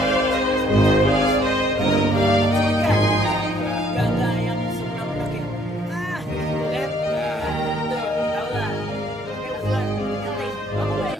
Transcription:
Already playing: G#2 D#3 C4 D#4 G#4 C5 D5 D#5 F5
0.15 C5
0.33 G#4 C5 D#5
0.52 D#4
0.69 G#1 G#2 C5 D#5
1.05 G#4 D5 F5
1.25 C5
1.42 G#4 C5 D#5
1.61 D#4
1.77 G1 G2 D#3 A#3 A#4 D#5
1.96 A#3
2.14 G4 A#4 D5 F5
2.33 D#4
2.51 D#4 A#4 D#5 G5
2.70 D#4
2.87 G#1 G#2 F3 D#4 G#5 C6
3.23 F4 G5 A#5
3.41 C5 D#5 G5
3.60 F4 F5 G#5
3.80 D#4
3.97 A#1 A#2 F4 A#4 F5
4.35 A#2 F4
4.55 A#4
4.74 C3 F4
4.93 D#4
5.10 A#1 A#2 D3 F3 D4
5.30 A#3
5.50 F3 F4
5.70 A#4
5.89 F4
6.08 D#3 D4
6.26 D#2 D#3 G4 A#4 D#5
6.45 D#4
6.64 G3 A#3 A#4 D5 F5
6.85 D#5
7.03 G3 A#3 A#4 D#5 G5
7.22 G4 F5 G#5
7.40 D#2 D#3 G5 A#5
7.59 D#4
7.77 G3 A#3 A#4
7.96 D#5 F5 G#5
8.15 G3 A#3 A#4 D#5 G5
8.35 G4
8.52 G#1 G#2 D#5 G#5
8.70 C4
8.88 G#3 C4 G#4 D5 F5
9.08 C5
9.26 G#3 C4 G#4 C5 D#5
9.44 D#4
9.62 G#1 G#2 G#4 C5 D#5
9.79 C4 D#5 G5
9.98 G#3 C4 G#4 D5 F5
10.17 C5
10.35 G#3 C4 G#4 C5 D#5
10.54 D#4
10.71 G#1 G#2 C5 D5 F5
10.89 C4
11.08 G#3 C4 C5 D#5 G5

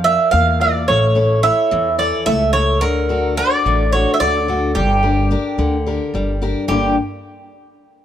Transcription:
Already playing: F2 F3
0.04 F4 A#4 D5 E5
0.31 E2 A#3 F5
0.61 F4 A#4 D5
0.88 A1 A3 C#5
1.15 E4 A4 C#5
1.43 E4 A4 C#5 E5
1.71 E2 E3
1.98 E4 A4 C#5 D5
2.26 C#2 A3 E5
2.53 E4 A4 C#5
2.81 D2 D3 A#4
3.09 D4 F#4 A4
3.37 D4 F#4 A4 D5
3.66 A1 A3
3.92 D4 F#4 A4 C#5
4.14 E5
4.20 D2 D3 D5
4.48 D4 F#4 A4
4.75 G1 G3 G4
5.03 D4 G4 A#4
5.31 D4 G4 A#4
5.58 D2 D3
5.87 D4 G4 A#4
6.14 G1 G3
6.42 D4 G4 A#4
6.68 G1 G2 D3 G3 A#3 D4 G4

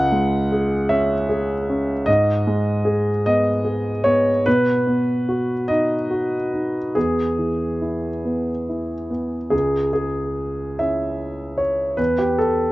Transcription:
Already playing: C#2 F#5
0.12 G#3
0.52 G#4
0.89 C#4 E5
1.29 G#4
1.69 C#4
2.06 G#2 D#5
2.47 G#3
2.85 G#4
3.26 B3 D#5
3.64 G#4
4.04 B3 C#5
4.46 B2 B4
4.87 B3
5.29 F#4
5.68 D#4 D#5
6.10 F#4
6.53 D#4
6.95 E2 G#4
7.39 E3
7.82 E4
8.25 B3
8.69 E4
9.10 B3
9.50 C#2 G#4
9.93 G#4
10.79 C#4 E4 E5
11.58 C#5
11.97 E2 B4
12.18 G4
12.38 A4

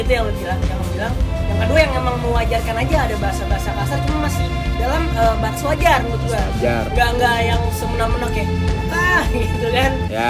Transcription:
Already playing: F3 C4 A4 C5
0.05 F1 D4, kick, closed hi-hat, muted conga
0.34 open hi-hat, muted conga
0.51 F2, closed hi-hat
0.62 kick, snare, clap, closed hi-hat, high conga
0.79 F2
0.91 open hi-hat
1.08 F1, closed hi-hat, low conga
1.20 E4 E5, kick, closed hi-hat, muted conga
1.37 F1
1.49 F2, open hi-hat
1.65 closed hi-hat
1.78 kick, snare, clap, closed hi-hat, high conga
1.95 D2
2.07 A#1, open hi-hat, high conga
2.23 B1, closed hi-hat
2.35 C2 C3 A#3 F4 F5, kick, closed hi-hat, muted conga
2.64 open hi-hat, muted conga
2.80 C3, closed hi-hat
2.92 kick, snare, clap, closed hi-hat, high conga
3.21 C2, open hi-hat, low conga
3.38 closed hi-hat
3.50 kick, closed hi-hat, muted conga
3.67 C2
3.79 C3, open hi-hat
3.95 closed hi-hat
4.08 kick, snare, clap, closed hi-hat, high conga
4.25 F2
4.37 A#1, open hi-hat, high conga
4.53 B1, closed hi-hat
4.66 C2, kick, closed hi-hat, muted conga
4.94 open hi-hat, muted conga
5.11 C2, closed hi-hat
5.22 kick, snare, clap, closed hi-hat, high conga
5.40 C3
5.51 open hi-hat
5.68 C2, closed hi-hat, low conga
5.81 kick, closed hi-hat, muted conga
5.98 C2
6.09 C3, open hi-hat, muted conga
6.26 closed hi-hat
6.38 G4 G5, kick, snare, clap, closed hi-hat, high conga
6.55 A2
6.67 D#1, open hi-hat, high conga
6.83 E1, closed hi-hat
6.96 F1 F3 C4 E4 A4 A5, kick, closed hi-hat, muted conga
7.24 open hi-hat, muted conga
7.41 F2, closed hi-hat
7.53 kick, snare, clap, closed hi-hat, high conga
7.82 F1, open hi-hat, low conga
7.98 closed hi-hat
8.11 kick, closed hi-hat, muted conga
8.28 F1
8.40 F2, open hi-hat
8.56 closed hi-hat
8.68 kick, snare, clap, closed hi-hat, high conga
8.85 C2
8.97 D#1, open hi-hat, high conga
9.13 E1, closed hi-hat
9.26 F1, kick, closed hi-hat, muted conga
9.55 open hi-hat, muted conga
9.71 F2, closed hi-hat
9.83 kick, snare, clap, closed hi-hat, high conga
10.00 F2

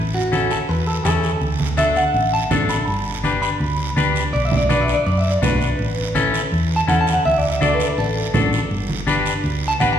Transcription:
Already playing: A1
0.14 F#4
0.32 C#4 E4 A4, high conga, short guiro
0.51 A4, short guiro
0.69 E2 B4, long guiro
0.87 A4
1.05 E2 C#4 E4 A4, high conga, short guiro
1.23 short guiro
1.41 D2, long guiro
1.60 high conga
1.77 D4 F#4 A4 E5, high conga, short guiro
1.96 F#5, short guiro
2.14 A1, long guiro
2.33 A5
2.51 A1 D4 F#4 A4, high conga, low conga, short guiro
2.69 B5, short guiro
2.87 G1 A5, long guiro
3.24 D4 G4 B4, high conga, short guiro
3.42 B5, short guiro
3.60 D2, long guiro
3.96 D2 D4 G4 B4, high conga, short guiro
4.16 short guiro
4.33 B1 D5, long guiro
4.45 E5
4.52 high conga, low conga
4.57 D5
4.69 D4 F#4 B4 D5, high conga, short guiro
4.81 E5
4.88 short guiro
4.94 D5
5.06 F#2 D5, long guiro
5.18 E5
5.31 D5
5.42 B1 D4 F#4 B4, high conga, low conga, short guiro
5.61 short guiro
5.79 A1, long guiro
6.15 C#4 E4 A4, high conga, short guiro
6.34 short guiro
6.52 E2, long guiro
6.76 A5
6.87 E2 C#4 E4 A4 F#5, high conga, short guiro
7.01 A5
7.07 short guiro
7.13 F#5
7.25 D2 E5, long guiro
7.38 D5
7.50 E5
7.61 D4 F#4 A4 D5, high conga, short guiro
7.74 B4
7.80 short guiro
7.86 A4
7.98 A1 A4, long guiro
8.34 A1 D4 F#4 A4, high conga, low conga, short guiro
8.53 short guiro
8.71 G1, long guiro
8.89 high conga
9.07 D4 G4 B4, high conga, short guiro
9.26 short guiro
9.44 D2, long guiro
9.68 A5
9.80 A1 D4 G4 B4 F#5, high conga, short guiro
9.93 A5

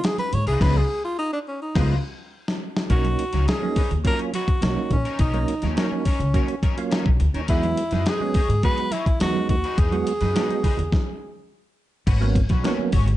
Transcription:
0.03 G#4, muted clean electric guitar stroke, snare, closed hi-hat, muted conga
0.18 B4, muted clean electric guitar stroke, closed hi-hat, high conga
0.33 G#2 C#5, closed hi-hat, muted conga, low conga
0.47 C2 D#4 F4 G#4 B4, closed hi-hat
0.60 C#2 F3 G#3 B3 C#4 D#4 F4 B4, kick, snare, crash
0.77 G#4
1.04 F4
1.18 D#4
1.33 D4
1.48 C#4
1.62 D#4
1.75 C#2 F3 G#3 B3 D#4 F4 B4, kick, snare, crash
2.48 snare
2.77 snare
2.90 B1 F#3 A#3 C#4 D#4 F#4 A#4, kick, closed hi-hat, muted conga
3.04 closed hi-hat, high conga
3.19 muted clean electric guitar stroke, closed hi-hat
3.33 C#2 C#4 D#4 A#4, snare, closed hi-hat, high conga
3.47 C#4 D#4 G#4 A#4, snare, closed hi-hat, muted conga
3.61 F#3 A#3 C#4 D#4, muted clean electric guitar stroke, high conga
3.76 C#4 D#4 B4, muted upright bass stroke, kick, open hi-hat, muted conga
3.91 D#2, muted clean electric guitar stroke, closed hi-hat, low conga
4.04 F#3 A#3 C#4 D#4 F4 A#4, kick, closed hi-hat
4.19 muted clean electric guitar stroke, closed hi-hat
4.33 C#4 D#4 F#4 B4, closed hi-hat, muted conga, high conga
4.48 muted clean electric guitar stroke, kick, closed hi-hat
4.61 B1 F#3 A#3 C#4 D#4, muted clean electric guitar stroke, snare, closed hi-hat, muted conga
4.77 muted clean electric guitar stroke, high conga
4.91 A#1 C#4, kick, closed hi-hat, low conga
5.05 C#4 D#4 A#4, closed hi-hat
5.19 B1 C#4 D#4 A#4, kick, closed hi-hat
5.33 F#3 A#3 C#4 D#4, closed hi-hat, high conga
5.48 muted clean electric guitar stroke, closed hi-hat
5.62 D#2 C#4 D#4 A#4, snare, closed hi-hat, high conga
5.76 F#3 A#3 C#4 D#4 A#4, snare, closed hi-hat, muted conga
5.92 muted clean electric guitar stroke, high conga
6.05 C#4 D#4 A#4, muted upright bass stroke, kick, open hi-hat, muted conga
6.19 C#2, muted clean electric guitar stroke, closed hi-hat, low conga
6.34 F#3 A#3 C#4 D#4 F#4 A#4, kick, closed hi-hat
6.48 muted clean electric guitar stroke, closed hi-hat
6.62 C#4 D#4 A#4, kick, closed hi-hat, high conga
6.77 F#3 A#3 C#4 F4, muted clean electric guitar stroke, closed hi-hat
6.91 C#4 D#4 A#4, snare, closed hi-hat
7.06 B1, kick, high conga
7.20 D2, muted clean electric guitar stroke, closed hi-hat, low conga
7.34 D#2 C#4 D#4 A#4, closed hi-hat
7.48 E2 F#3 G#3 B3 D#4 E4 G#4 B4, kick, closed hi-hat
7.63 closed hi-hat, high conga
7.77 muted clean electric guitar stroke, closed hi-hat
7.91 F#2 D#4 G#4 B4, snare, closed hi-hat, high conga
8.06 D#4 G#4 B4, snare, closed hi-hat
8.20 F#3 G#3 B3 C#4, muted clean electric guitar stroke, high conga
8.34 D#4 G#4 C#5, muted upright bass stroke, kick, open hi-hat
8.48 G#2, muted clean electric guitar stroke, closed hi-hat, low conga
8.63 F#3 G#3 B3 D#4 F#4 G#4 B4, kick, closed hi-hat, muted conga
8.78 muted clean electric guitar stroke, closed hi-hat
8.91 D#4 E4 G#4 C#5, closed hi-hat, muted conga, high conga
9.06 muted clean electric guitar stroke, kick, closed hi-hat
9.20 E2 F#3 G#3 B3 D#4 F#4, muted clean electric guitar stroke, snare, closed hi-hat, muted conga
9.34 muted clean electric guitar stroke, high conga
9.49 D#2 F#4, kick, closed hi-hat, muted conga, low conga
9.64 D#4 G#4 B4, closed hi-hat
9.77 E2 D#4 G#4 B4, kick, closed hi-hat, muted conga
9.91 F#3 G#3 B3 F#4, closed hi-hat, high conga
10.07 muted clean electric guitar stroke, closed hi-hat
10.21 F#2 D#4 G#4 B4, snare, closed hi-hat, high conga
10.34 F#3 G#3 B3 D#4 F#4 G#4 B4, snare, closed hi-hat, muted conga
10.49 muted clean electric guitar stroke, closed hi-hat, high conga
10.63 D#4 G#4 B4, muted upright bass stroke, kick, open hi-hat, muted conga, low conga
10.77 E2, muted clean electric guitar stroke, closed hi-hat, low conga
10.92 kick, snare
12.07 G#1 C#4 F#4 B4, kick, closed hi-hat, crash, muted conga
12.21 F#3 A#3 B3 C#4, closed hi-hat, high conga
12.35 muted clean electric guitar stroke, kick, closed hi-hat
12.49 B1 C#4 F#4 B4, kick, snare, closed hi-hat, high conga
12.63 F#3 A#3 B3 C#4 F#4 B4, snare, closed hi-hat
12.78 muted clean electric guitar stroke, high conga
12.92 G#1 C#4 F#4 C#5, kick, open hi-hat, low conga
13.06 muted clean electric guitar stroke, closed hi-hat, low conga

